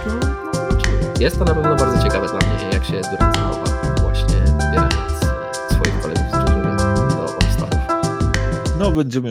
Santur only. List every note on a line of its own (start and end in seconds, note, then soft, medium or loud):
0.00 1.70 F4 loud
0.00 0.21 G4 medium
0.00 0.53 C5 medium
0.00 1.35 G5 medium
0.22 1.77 G4 medium
0.53 2.09 C5 medium
1.47 3.03 G5 medium
1.64 3.20 E4 loud
1.78 3.34 G4 medium
2.09 3.65 C5 medium
3.03 4.59 G5 medium
3.20 4.76 E4 loud
3.34 4.90 G4 medium
3.66 5.21 C5 medium
4.59 6.15 G5 medium
4.77 6.32 E4 loud
4.91 6.46 G4 medium
5.22 6.77 C5 medium
6.15 7.71 G5 medium
6.33 7.88 E4 loud
6.47 8.02 G4 medium
6.78 8.34 C5 medium
7.71 8.95 G5 medium
7.89 8.95 E4 loud
8.03 8.95 G4 medium
8.34 8.95 C5 medium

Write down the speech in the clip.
no, no zobaczymy. Jest to na pewno bardzo ciekawe dla mnie, jak się Duran zachowa właśnie wybierając e, swoich kolegów z drużyny do All-Starów. No, będziemy